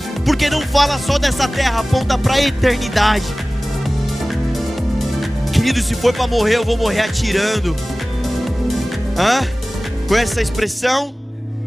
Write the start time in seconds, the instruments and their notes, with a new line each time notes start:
Already playing: analog synth pad C3 F3 A3 F4, supersaw synth A4 C5 G5
0.05 closed hi-hat, shaker
0.16 analog synth bass C2, analog synth pad E3 G3 C4 G4, supersaw synth G4 E5, kick, closed hi-hat, shaker
0.28 closed hi-hat, shaker
0.39 analog synth bass C2, supersaw synth G4 C5 E5, open hi-hat, shaker
0.51 analog synth bass C2, supersaw synth G4 C5 E5, closed hi-hat, shaker
0.62 analog synth bass C2, kick, clap, closed hi-hat, shaker
0.74 closed hi-hat, shaker
0.86 analog synth bass C2, supersaw synth G4 C5 E5, open hi-hat, shaker
0.97 closed hi-hat, shaker
1.09 analog synth bass C2, supersaw synth G4 C5 E5, kick, closed hi-hat, shaker
1.20 closed hi-hat, shaker
1.32 analog synth bass C2, supersaw synth G4 C5 D5, open hi-hat, shaker
1.43 supersaw synth G4 C5 G5, closed hi-hat, shaker
1.55 analog synth bass C2, supersaw synth G4 C5, kick, clap, closed hi-hat, shaker
1.66 closed hi-hat, shaker
1.78 analog synth bass C2, supersaw synth G4 C5 G5, open hi-hat, shaker
1.89 closed hi-hat, shaker
2.01 analog synth bass G1, analog synth pad D3 A#3, supersaw synth A#4 D5, kick, closed hi-hat, shaker
2.12 closed hi-hat, shaker
2.24 analog synth bass G1, supersaw synth G4 A#4 D5, open hi-hat, shaker
2.36 analog synth bass G1, supersaw synth G4 A#4 D5, closed hi-hat, shaker
2.47 analog synth bass G1, supersaw synth C5, kick, clap, closed hi-hat, shaker
2.59 closed hi-hat, shaker
2.70 analog synth bass G1, supersaw synth G4 A#4 D5, open hi-hat, shaker
2.82 closed hi-hat, shaker
2.93 analog synth bass G1, supersaw synth G4 D5, kick, clap, closed hi-hat, shaker
3.05 closed hi-hat, shaker
3.16 analog synth bass G1, supersaw synth G4 A#4 C5, open hi-hat, shaker
3.28 supersaw synth G4 A#4 E5, closed hi-hat, shaker
3.39 analog synth bass G1, supersaw synth G4 A#4 E5, kick, clap, closed hi-hat, shaker
3.51 closed hi-hat, shaker
3.62 analog synth bass G1, supersaw synth G4 A#4 E5, open hi-hat, shaker
3.74 closed hi-hat, shaker
3.85 analog synth bass D2, felt piano D3 A3 D4 F4 A4, analog synth pad F3 A3 F4, supersaw synth D5 F5, kick, closed hi-hat, crash, ride, shaker
3.97 closed hi-hat, shaker
4.09 analog synth bass D2, supersaw synth A4 D5 F5, open hi-hat, ride, shaker
4.20 analog synth bass D2, felt piano D3 A3 D4 F4 A4, supersaw synth A4 D5 F5, closed hi-hat, shaker
4.32 analog synth bass D2, supersaw synth D5 E5, kick, clap, closed hi-hat, ride, shaker
4.43 closed hi-hat, shaker
4.54 analog synth bass D2, felt piano D3 A3 D4 F4 A4, supersaw synth A4 D5 F5, kalimba D5, open hi-hat, ride, shaker
4.66 kalimba C5, closed hi-hat, shaker
4.78 analog synth bass D2, supersaw synth A4 D5 F5, kalimba C5, kick, closed hi-hat, ride, shaker
4.89 felt piano D3 A3 D4 F4 C5, closed hi-hat, shaker
5.01 analog synth bass D2, supersaw synth A4 D5 E5, open hi-hat, ride, shaker
5.12 felt piano D3 A3 D4 F4 A4, supersaw synth A4 D5 G5, closed hi-hat, shaker
5.24 analog synth bass D2, supersaw synth D5 G5, kick, clap, closed hi-hat, ride, shaker
5.35 felt piano D3 A3 D4 F4 A4, kalimba D5, closed hi-hat, shaker
5.47 analog synth bass D2, supersaw synth A4 D5 G5, kalimba D5, open hi-hat, ride, shaker
5.59 closed hi-hat, shaker
5.70 analog synth bass F2, analog synth pad C3 A3 F4, felt piano A3 C4 F4 A4, supersaw synth A4 C5 F5, kick, closed hi-hat, ride, shaker
5.82 closed hi-hat, shaker
5.93 analog synth bass F2, supersaw synth A4 C5 F5, open hi-hat, ride, shaker
6.04 analog synth bass F2, felt piano A3 C4 F4 A4, supersaw synth A4 C5 F5, kalimba C5, closed hi-hat, shaker
6.16 analog synth bass F2, supersaw synth A4 C5 D5, kick, clap, closed hi-hat, ride, shaker
6.28 closed hi-hat, shaker
6.39 analog synth bass F2, felt piano A3 C4 F4 A4, kalimba A4, supersaw synth A4 C5 F5, open hi-hat, ride, shaker
6.51 kalimba C5, closed hi-hat, shaker
6.62 analog synth bass F2, supersaw synth A4 C5, kick, closed hi-hat, ride, shaker
6.73 felt piano A3 C4 F4 C5, closed hi-hat, shaker
6.86 analog synth bass F2, supersaw synth A4 C5 D5, open hi-hat, ride, shaker
6.96 felt piano A3 C4 F4 A4, supersaw synth A4 C5 G5, closed hi-hat, shaker
7.08 analog synth bass F2, supersaw synth A4 C5, kick, clap, closed hi-hat, ride, shaker
7.20 felt piano A3 C4 F4 A4, closed hi-hat, shaker
7.32 analog synth bass F2, supersaw synth A4 C5 G5, kalimba C5, open hi-hat, ride, shaker
7.43 kalimba C5, closed hi-hat, shaker
7.54 analog synth bass C2, felt piano C3 G3 C4 E4 G4, analog synth pad E3 G3 C4 G4, supersaw synth G4 E5, kick, closed hi-hat, ride, shaker
7.66 closed hi-hat, shaker
7.78 analog synth bass C2, supersaw synth G4 C5 E5, open hi-hat, ride, shaker
7.89 analog synth bass C2, felt piano C3 G3 C4 E4 G4, supersaw synth G4 C5 E5, closed hi-hat, shaker
8.01 analog synth bass C2, supersaw synth G4 C5 D5, kick, clap, closed hi-hat, ride, shaker
8.12 closed hi-hat, shaker
8.23 analog synth bass C2, felt piano C3 G3 C4 E4 G4, supersaw synth G4 C5 E5, kalimba D5, open hi-hat, ride, shaker
8.35 kalimba C5, closed hi-hat, shaker
8.47 analog synth bass C2, supersaw synth G4 C5 E5, kalimba C5, kick, closed hi-hat, ride, shaker
8.58 felt piano C3 G3 C4 E4 A4, closed hi-hat, shaker
8.70 analog synth bass C2, supersaw synth G4 C5 D5, open hi-hat, ride, shaker
8.81 felt piano C3 G3 C4 E4 G4, supersaw synth G4 C5 G5, closed hi-hat, shaker
8.93 analog synth bass C2, supersaw synth G4 G5, kick, clap, closed hi-hat, ride, shaker
9.04 felt piano C3 G3 C4 E4 G4, kalimba D5, closed hi-hat, shaker
9.16 analog synth bass C2, supersaw synth G4 C5 G5, kalimba D5, open hi-hat, ride, shaker
9.28 closed hi-hat, shaker
9.39 analog synth bass G1, felt piano G2 G3 A#3 D4 G4, analog synth pad D3 A#3, supersaw synth G4 A#4 D5, kalimba C5, kick, closed hi-hat, ride, shaker
9.51 closed hi-hat, shaker
9.62 analog synth bass G1, supersaw synth G4 A#4 D5, kalimba A4, open hi-hat, ride, shaker
9.73 analog synth bass G1, felt piano G2 G3 A#3 D4 G4, supersaw synth G4 A#4 D5, kalimba A4, closed hi-hat, shaker
9.85 analog synth bass G1, supersaw synth C5, kick, clap, closed hi-hat, ride, shaker
9.97 closed hi-hat, shaker
10.08 analog synth bass G1, felt piano G2 G3 A#3 D4 G4, supersaw synth G4 A#4 D5, kalimba G4, open hi-hat, ride, shaker
10.20 kalimba G4, closed hi-hat, shaker
10.31 analog synth bass G1, supersaw synth G4, kick, clap, closed hi-hat, ride, shaker
10.43 felt piano G2 G3 A#3 D4 A4, closed hi-hat, shaker
10.54 analog synth bass G1, felt piano G2 G3 A#3 D4 A4, open hi-hat, ride, shaker